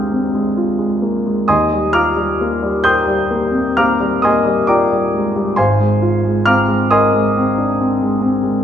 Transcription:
grand piano
Already playing: D#2 G#3 C4 D4 G4 D#5 F5 G#5 A#5 C6 D6 D#6 F6 G6
0.12 C4
0.35 G#3
0.57 F4
0.79 G#3
1.02 A#3
1.27 G#3
1.48 D#2 D#5 G#5 C6 D#6
1.72 G3
1.93 F4 F5 A#5 D6 F6
2.17 G3
2.41 A#3
2.63 G3
2.84 A#4 G5 C6 D#6 G6
3.08 G3
3.31 A#3
3.52 C4
3.77 A#3 F5 A#5 D6 F6
4.00 G3
4.22 A#3 D#5 G#5 C6 D#6
4.45 G3
4.67 F4 D5 G5 A#5 D6
4.92 G3
5.14 G#3
5.36 G3
5.56 G#1 C5 F5 G#5 C6
5.80 G#3
6.02 F4
6.24 G#3
6.46 C4 F5 A#5 D6 F6
6.68 G#3
6.91 A#4 D#5 G#5 C6 D#6
7.12 G#3
7.37 C4
7.58 D4
7.81 C4
8.02 G#3
8.22 C4
8.43 G#3

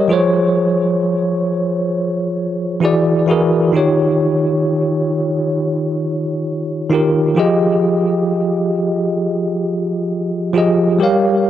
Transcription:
tine electric piano
Already playing: G3 G4 A#4 C#5 D#5
0.08 F3 F4 G#4 C5
0.12 C#5
2.80 E3 E4 F#4 G#4
2.85 D5
3.26 E3 E4 F#4 G#4
3.31 A#4
3.72 D#3 D#4 F4 G4
3.77 C#5
6.90 D#3 D#4 F4 G4
6.94 A#4
7.35 F3 F4 G4 G#4
7.39 D#5
10.53 F3 F4 G4 G#4
10.58 D#5
10.98 G3 G4 A#4 C#5
11.03 F5

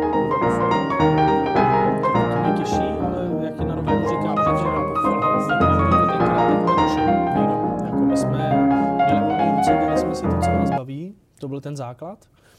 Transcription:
upright piano
0.02 G#4 G#5
0.12 D#3 G#3 C4 A#4 A#5
0.31 C5 C6
0.41 A#1 A#2 A#4 A#5
0.60 C5 C6
0.71 D#3 G3 C#4 A#4 A#5
0.90 C#5 C#6
0.99 D#2 D#3 A#4 A#5
1.18 G4 G5
1.27 D#3 G3 C#4 A#4 A#5
1.46 G4 G5
1.55 C2 C3 G#4 G#5
1.73 A#4 A#5
1.84 D#3 G#3 C4
2.03 C5 C6
2.14 A#1 A#2 A#4 A#5
2.36 G#5
2.44 F3 G#3 D4 G4 G5
2.61 G#4 G#5
2.72 D#1 D#2 G4 D#5 G5
3.00 A#1
3.30 D#3 A#3 D#4
3.59 D#1 D#2
3.87 G#1 G#2 A#4 A#5
4.06 C5 G#5 C6
4.17 D#3 G#3 D#4
4.36 D#5 D#6
4.46 D#2 D#3 C#5 C#6
4.65 C5 C6
4.75 D#3 G3 D#4 C#5 C#6
4.95 D#6
5.04 G#1 G#2 C5 C6
5.22 D#5 C6 D#6
5.33 D#3 G#3 C4
5.49 F5 F6
5.60 F1 F2 D#5 D#6
5.79 C#5 C#6
5.90 F3 A3 C4 D#5 D#6
6.09 G4 G5
6.20 A#1 A#2 G#4 G#5
6.38 A#4 F5 A#5
6.48 F3 G#3 D4
6.67 C5 C6
6.77 D#2 D#3 A#4 A#5
6.97 G5
7.06 F3 G3 C#4 F4 F5
7.27 G5
7.35 G#1 G#2 G#4 D#5 G#5
7.63 A#1 A#2
7.92 C#2 C#3
8.10 C5 D#5
8.20 C2 C3
8.39 D#5 G5
8.50 C#2 C#3 C#5 F5
8.71 F5 G#5
8.80 F3 G#3 C#4
8.99 C#5 F5
9.09 G#1 G#2
9.30 F#5
9.39 F3 G#3 C#4 F5 G#5
9.58 F#5
9.67 D#2 D#3 C#5 F5
9.88 D#5
9.95 F#3 C4 F#4 C5
10.24 F1 F2
10.42 C#5 F5
10.53 F3 G#3 C#4
10.72 F5 G#5

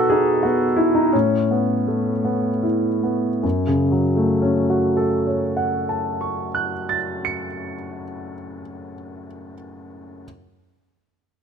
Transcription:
grand piano
Already playing: B2 B3 D#4 F#4 A4 B4
0.10 D#4 G#4
0.43 B3 F#4
0.76 D#4 E4
0.95 D#4
1.13 A2 C#4
1.51 B3
1.88 A3
2.25 B3
2.63 E4
3.03 B3
3.43 F#2
3.67 C#3
3.92 F#3
4.17 A3
4.42 C#4
4.70 F#4
4.97 A4
5.27 C#5
5.57 F#5
5.89 A5
6.21 C#6
6.55 F#6
6.89 A6
7.25 C#7

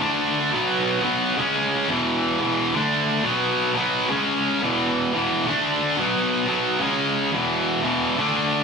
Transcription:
distorted electric guitar
0.00 D3 A3 D4
0.52 B2 F#3 B3
1.02 B2 F#3 B3
1.37 C#3 G#3 C#4
1.88 E2 B2 E3
2.40 E2 B2 E3
2.74 D3 A3 D4
3.23 B2 F#3 B3
3.74 B2 F#3 B3
4.09 C#3 G#3 C#4
4.61 E2 B2 E3
5.13 E2 B2 E3
5.46 D3 A3 D4
5.96 B2 F#3 B3
6.47 B2 F#3 B3
6.80 C#3 G#3 C#4
7.32 E2 B2 E3
7.83 E2 B2 E3
8.18 D3 A3 D4

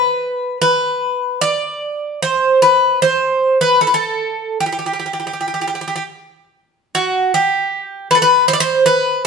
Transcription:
bouzouki
Already playing: B4
0.62 B4
1.41 D5
2.22 C5
2.62 B4
3.02 C5
3.61 B4
3.81 A4
3.87 B4
3.94 A4
4.60 G4
4.66 G4
4.72 G4
4.79 G4
4.86 G4
4.93 G4
4.99 G4
5.06 G4
5.13 G4
5.20 G4
5.27 G4
5.33 G4
5.41 G4
5.48 G4
5.54 G4
5.61 G4
5.68 G4
5.75 G4
5.81 G4
5.88 G4
5.96 G4
6.95 F#4
7.34 G4
8.11 B4
8.15 A4
8.22 B4
8.48 C5
8.53 D5
8.60 C5
8.86 B4

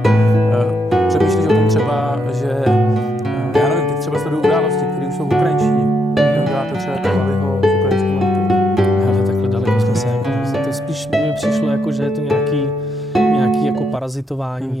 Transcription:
nylon-string guitar
0.04 A2 E3 B3 E4 B4
0.34 E4
0.63 E4
0.91 F#2 F#4
1.20 G2 G4
1.49 A2 A4
1.78 B2 B4
2.09 D4
2.66 A2 F#4
2.96 B2
3.25 C#3
3.54 D3 A4
4.15 B4
4.43 F#3 A4
5.30 D3 F#4
5.60 A3
6.17 D3 D5
6.46 E3
6.74 F#3
7.04 G2 B4
7.63 A4
7.91 G3 G4
8.21 F#4
8.50 F#4
8.77 G2 G4
9.07 B3
9.65 A2 B4
9.95 B2
10.24 C#3
10.54 D3 D5
11.13 E5
11.43 A3 D5
12.02 A4
12.30 D3 A4
13.15 A3 F#4
13.75 D5

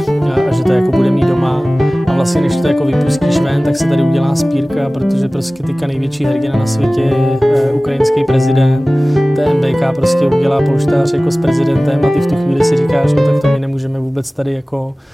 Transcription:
nylon-string guitar
0.07 D3 A4
0.22 F4
0.37 E3 G4
0.51 E4
0.65 F#3 F#4
0.93 G3 E4
1.22 F3 F4
1.37 E3
1.51 D3
1.65 C3
1.80 D3 G4
1.93 E3
2.07 F3 F4
2.35 E4
2.51 C4
2.65 D4
2.93 D3 B3
3.07 C4
3.21 F3 D4
3.35 E4
3.49 D3 F4
3.65 D4
3.80 E3 E4
4.39 D4
4.70 A3 C4
5.01 G3
5.32 F3
5.63 E3
5.94 D3
6.24 C3 D4
6.53 A2 C4 E4
6.83 F4
6.98 C3
7.11 G4
7.42 B2 D4 G#4
7.86 B3
8.00 A4
8.28 C3 C4 G4
8.86 D3 F4
9.16 G4
9.46 E3 A4
9.74 B4
10.03 F3 C4 C5
10.32 A4
10.59 D3 G4
10.88 F4
11.18 E3
11.47 E4
11.75 D3 B3 D4
12.03 G4
12.17 F3
12.32 F4
12.60 E3 B3 A4
12.89 B4
13.04 D3
13.17 C5
13.44 C#3 A3 C#5

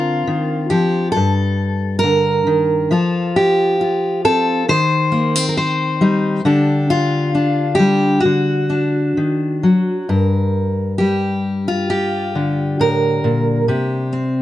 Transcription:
steel-string acoustic guitar
Already playing: D3 C4 F4 A#4
0.27 D#3
0.70 F3 G4
1.12 A4
1.16 G2
1.99 A#4
2.04 D3
2.47 D#3
2.91 F3 F4 A4
3.36 G4
3.81 F4
4.25 C4 A4
4.68 D#3 C5
5.12 A#3
5.35 C4
5.49 A#4
5.57 C5
6.01 G3 D#4
6.45 D3 D4 G4
6.90 F4
7.35 D4
7.75 G4
7.79 G3
8.20 F#4
8.25 D3
8.70 D4
9.17 D#3
9.63 F#3
10.09 G2 A#4
10.98 G3 G4
11.68 F4
11.90 G4
12.35 D3
12.79 A2 A#4
13.24 A#2
13.68 C3 G4
14.13 C4

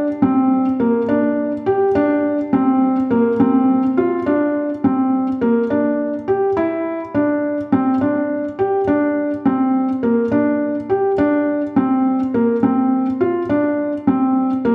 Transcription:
felt piano
0.22 C4
0.80 A#3
1.09 D4
1.66 G4
1.95 D4
2.53 C4
3.11 A#3
3.40 C4
3.97 F4
4.26 D4
4.84 C4
5.41 A#3
5.70 D4
6.28 G4
6.57 E4
7.15 D4
7.72 C4
8.01 D4
8.59 G4
8.88 D4
9.46 C4
10.03 A#3
10.32 D4
10.90 G4
11.18 D4
11.76 C4
12.34 A#3
12.63 C4
13.21 F4
13.49 D4
14.07 C4
14.65 A#3

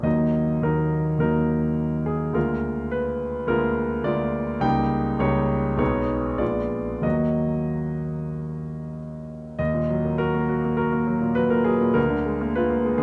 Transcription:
grand piano
0.03 D#2 F#3 A#3 D#4 D#5
0.62 D#2 F#3 A#3 D#4 A#4
1.19 D#2 F#3 A#3 D#4 A#4
2.06 G#4
2.33 D2 G#3 A#3 F4 A#4
2.91 B4
3.47 D2 G#3 A#3 F4 A#4
4.04 D2 G#3 A#3 F4 D5
4.60 C#2 G3 A#3 D#4 G5
5.19 C#2 G3 A#3 D#4 C#5
5.77 B1 G#3 B3 D#4 C#5
6.37 A#1 G#3 B3 F4 D5
7.02 D#2 F#3 A#3 F#4 D#5
9.59 D#2 D#5
9.74 A#2
9.90 F#3
10.05 A#3
10.18 F#4 A#4
10.35 A#3
10.49 F#4
10.64 A#3
10.77 F#4 A#4
10.93 A#3
11.07 F#3
11.21 A#2
11.35 F#3 B4
11.50 A#2 A#4
11.64 F#3 G#4
11.81 A#2
11.94 D2 A#4
12.10 D3
12.26 G#3
12.41 A#3
12.55 F4 B4
12.70 A#3
12.85 G#3
12.98 D3 G#4

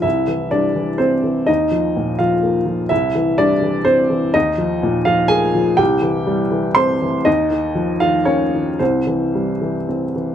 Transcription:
upright piano
0.02 C2 E4 E5
0.28 E3
0.51 G3 D4 D5
0.75 E3
0.98 C4 C5
1.24 E3
1.46 D#2 D#4 D#5
1.71 F3
1.97 A#2
2.19 F3 F4 F5
2.43 A#3
2.66 F3
2.89 C2 E4 E5
3.15 E3
3.38 G3 D4 D5
3.62 E3
3.85 C4 C5
4.10 E3
4.34 D#2 D#4 D#5
4.58 F3
4.83 A#2
5.05 F3 F4 F5
5.28 A#3 G#4 G#5
5.55 F3
5.77 C2 G4 G5
6.02 E3
6.27 G3
6.52 E3
6.75 C4 C5 C6
7.02 E3
7.25 D#2 D#4 D#5
7.51 D#3
7.75 F3
8.00 D#3 F4 F5
8.25 A#3 C#4 C#5
8.54 D#3
8.79 C2 C4 C5
9.07 E3
9.35 G3
9.62 E3
9.89 C4
10.16 E3

